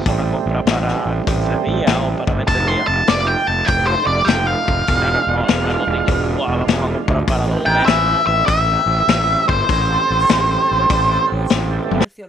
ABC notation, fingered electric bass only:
X:1
M:4/4
L:1/8
Q:"Swing" 1/4=100
K:Am
V:1 name="Fingered electric bass" clef=bass
A,,, A,,, A,,, A,,, A,,, A,,, A,,, G,,, | F,,, F,,, F,,, F,,, F,,, F,,, F,,, F,,, | E,,, E,,, E,,, E,,, E,,, E,,, E,,, D,, | A,,, A,,, A,,, A,,, A,,, A,,, A,,, G,,, |
A,,, A,,, A,,, A,,, A,,, A,,, A,,, G,,, |]